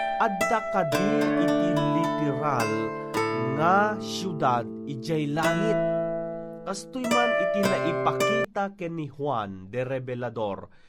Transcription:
0.00 0.20 C5 medium
0.00 0.60 D5 medium
0.00 0.40 E5 medium
0.00 1.41 G5 medium
0.00 1.22 A5 medium
0.00 0.50 C6 soft
0.00 0.39 D6 soft
0.41 2.13 E5 medium
0.92 4.30 D3 soft
0.92 1.25 C5 medium
1.21 3.44 A3 soft
1.21 1.43 C#5 medium
1.43 2.79 D5 medium
1.48 3.72 D4 soft
1.76 4.01 E4 soft
2.04 3.16 A4 soft
2.60 4.58 C5 medium
3.14 6.54 A2 soft
3.14 3.74 A4 soft
3.74 3.87 G#4 soft
3.87 5.36 G4 soft
5.43 8.45 E3 soft
5.43 7.04 E5 medium
7.04 8.45 E5 medium
7.11 8.20 D5 medium
7.63 8.45 C3 soft
7.63 8.45 C5 medium
8.20 8.45 D5 medium

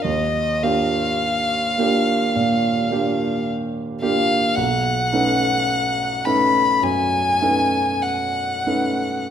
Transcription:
0.04 0.61 D#2 soft
0.04 0.64 D#5 medium
0.63 1.73 A#3 soft
0.63 1.74 D4 soft
0.63 1.74 F4 soft
0.63 1.74 G4 soft
0.63 3.47 F5 medium
1.78 2.31 A#3 soft
1.78 2.31 D4 soft
1.78 2.32 F4 soft
1.78 2.32 G4 soft
2.36 2.90 A#2 soft
2.91 3.99 A#3 soft
2.91 3.99 D4 soft
2.91 3.99 F4 soft
2.91 3.99 G4 soft
4.02 4.54 A#3 soft
4.02 4.54 D4 soft
4.02 4.54 F4 soft
4.02 4.54 G4 soft
4.02 4.57 F5 medium
4.56 5.11 B1 soft
4.56 6.27 F#5 medium
5.13 6.22 A3 soft
5.13 6.22 C#4 soft
5.13 6.22 D#4 soft
5.13 6.22 B4 soft
6.25 6.80 A3 soft
6.25 6.80 C#4 soft
6.25 6.80 D#4 soft
6.25 6.80 B4 soft
6.25 6.85 B5 medium
6.82 7.40 F#2 soft
6.82 8.04 G#5 medium
7.41 8.62 A3 soft
7.41 8.62 C#4 soft
7.41 8.62 D#4 soft
7.41 8.62 B4 soft
8.02 9.31 F#5 medium
8.66 9.31 A3 soft
8.66 9.31 C#4 soft
8.66 9.31 D#4 soft
8.66 9.31 B4 soft

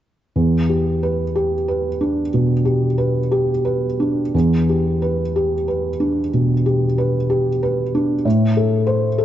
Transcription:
0.36 2.28 E2 soft
0.69 1.22 G4 soft
1.03 1.54 B4 soft
1.35 1.87 G4 soft
1.68 2.20 B4 soft
2.01 2.52 D4 soft
2.34 2.85 B2 soft
2.65 3.17 G4 soft
2.98 3.51 B4 soft
3.31 3.86 G4 soft
3.65 4.21 B4 soft
4.00 4.34 D4 soft
4.35 6.28 E2 soft
4.69 5.22 G4 soft
5.02 5.54 B4 soft
5.36 5.87 G4 soft
5.68 6.19 B4 soft
6.00 6.51 D4 soft
6.34 6.84 B2 soft
6.66 7.16 G4 soft
6.98 7.49 B4 soft
7.30 7.81 G4 soft
7.63 8.13 B4 soft
7.95 8.26 D4 soft
8.25 9.24 A2 soft
8.57 9.08 A4 soft
8.87 9.24 C5 soft
9.18 9.24 A4 soft

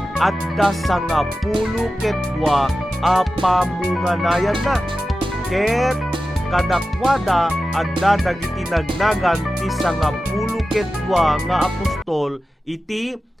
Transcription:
0.00 0.16 G#4 medium
0.15 0.81 E2 medium
0.15 0.28 C#5 medium
0.15 closed hi-hat medium
0.28 0.50 B4 medium
0.40 closed hi-hat medium
0.50 0.62 C#5 medium
0.62 0.83 A4 medium
0.62 snare medium
0.62 closed hi-hat medium
0.84 0.96 E1 medium
0.84 0.96 C#5 medium
0.84 kick loud
0.84 closed hi-hat medium
0.97 1.08 B4 medium
1.08 1.30 E1 medium
1.08 1.32 D5 medium
1.08 closed hi-hat medium
1.31 1.43 B4 medium
1.31 closed hi-hat medium
1.43 1.65 A4 medium
1.43 kick medium
1.53 1.64 E1 medium
1.53 snare loud
1.53 closed hi-hat medium
1.65 1.75 E1 medium
1.65 1.77 B4 medium
1.76 1.88 E1 medium
1.76 2.01 F#4 medium
1.76 closed hi-hat medium
1.98 2.64 B1 medium
1.98 2.12 A4 medium
1.98 closed hi-hat medium
2.12 2.36 D5 medium
2.23 closed hi-hat medium
2.36 2.46 B4 medium
2.46 2.69 D5 medium
2.46 snare medium
2.46 closed hi-hat medium
2.69 2.80 B1 medium
2.69 2.81 A4 medium
2.69 kick loud
2.69 closed hi-hat medium
2.81 2.93 D5 medium
2.91 3.13 B1 loud
2.91 3.15 C#5 medium
2.91 closed hi-hat medium
3.05 snare soft
3.15 3.25 A4 medium
3.15 closed hi-hat medium
3.25 3.49 G#4 medium
3.25 kick medium
3.36 3.47 B1 medium
3.36 snare loud
3.36 closed hi-hat medium
3.48 3.59 B1 medium
3.48 3.60 F#4 medium
3.60 3.71 B1 medium
3.60 3.84 G#4 medium
3.60 closed hi-hat medium
3.82 4.27 F#2 medium
3.82 3.94 C#5 medium
3.82 closed hi-hat medium
3.96 4.18 B4 medium
4.06 closed hi-hat medium
4.20 4.30 C#5 medium
4.29 4.50 A1 medium
4.29 4.53 A4 medium
4.29 snare soft
4.52 4.75 G#1 medium
4.52 4.64 C#5 medium
4.52 snare medium
4.64 4.74 B4 medium
4.64 floor tom medium
4.75 4.97 G1 medium
4.75 4.97 D5 medium
4.75 kick medium
4.75 closed hi-hat medium
4.87 snare soft
4.98 5.10 B4 medium
4.98 closed hi-hat medium
5.09 5.32 G4 medium
5.09 kick medium
5.21 5.32 G1 medium
5.21 snare loud
5.21 closed hi-hat medium
5.32 5.44 G1 medium
5.32 5.44 B4 medium
5.43 5.56 G1 medium
5.43 5.67 F#4 medium
5.43 closed hi-hat medium
5.67 6.32 D2 medium
5.67 5.79 A4 medium
5.67 closed hi-hat medium
5.78 6.01 D5 medium
5.91 closed hi-hat medium
6.01 6.13 B4 medium
6.13 6.36 D5 medium
6.13 snare medium
6.13 closed hi-hat medium
6.36 6.60 G1 medium
6.36 6.47 A4 medium
6.36 kick medium
6.36 closed hi-hat medium
6.45 6.58 D5 medium
6.58 6.81 A1 medium
6.58 6.82 C#5 medium
6.58 kick loud
6.58 closed hi-hat medium
6.71 snare soft
6.82 6.93 A4 medium
6.82 closed hi-hat medium
6.93 7.16 G#4 medium
6.93 kick medium
7.04 7.15 A1 medium
7.04 snare loud
7.04 closed hi-hat medium
7.15 7.27 A1 medium
7.15 7.28 F#4 medium
7.28 7.39 A1 medium
7.28 7.51 G#4 medium
7.28 closed hi-hat medium
7.49 8.15 E2 medium
7.49 7.62 C#5 medium
7.49 closed hi-hat medium
7.62 7.84 B4 medium
7.73 closed hi-hat medium
7.84 7.96 C#5 medium
7.96 8.18 A4 medium
7.96 snare medium
7.96 closed hi-hat medium
8.18 8.30 E1 medium
8.18 8.30 C#5 medium
8.18 kick loud
8.18 closed hi-hat medium
8.30 8.43 B4 medium
8.42 8.64 E1 medium
8.42 8.65 D5 medium
8.42 closed hi-hat medium
8.65 8.77 B4 medium
8.65 closed hi-hat medium
8.77 9.00 G#4 medium
8.77 kick medium
8.88 8.99 E1 medium
8.88 snare medium
8.88 closed hi-hat medium
9.00 9.11 E1 medium
9.00 9.11 B4 medium
9.10 9.22 E1 medium
9.10 9.33 F#4 medium
9.10 closed hi-hat medium
9.33 9.98 B1 medium
9.33 9.45 A4 medium
9.33 closed hi-hat medium
9.45 9.68 D5 medium
9.57 closed hi-hat medium
9.69 9.78 B4 medium
9.78 10.02 D5 medium
9.78 snare medium
9.78 closed hi-hat medium
10.02 10.13 B1 medium
10.02 10.14 A4 medium
10.02 kick medium
10.02 closed hi-hat medium
10.14 10.24 D5 medium
10.24 10.47 B1 loud
10.24 10.48 C#5 medium
10.24 closed hi-hat medium
10.48 10.59 A4 medium
10.48 closed hi-hat medium
10.59 10.82 G#4 medium
10.59 kick medium
10.70 10.80 B1 medium
10.70 snare loud
10.70 closed hi-hat medium
10.81 10.92 B1 medium
10.81 10.94 F#4 medium
10.93 11.04 B1 medium
10.93 11.16 G#4 medium
10.93 closed hi-hat medium
11.15 11.38 F#1 loud
11.15 11.28 C#5 medium
11.15 closed hi-hat medium
11.28 11.51 B4 medium
11.39 11.60 A1 medium
11.39 closed hi-hat soft
11.51 11.63 C#5 medium
11.61 11.83 G#1 medium
11.61 11.85 A4 medium
11.61 snare loud
11.61 closed hi-hat medium
11.85 12.02 F#1 medium
11.85 11.96 C#5 medium
11.85 kick medium
11.85 closed hi-hat medium
11.97 12.02 B4 medium

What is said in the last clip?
adda sa nga pulo ket dua a pamunganayan na. Ket kadakwada adda dagiti nagnagan ti sa nga pulo ket dua nga apostol iti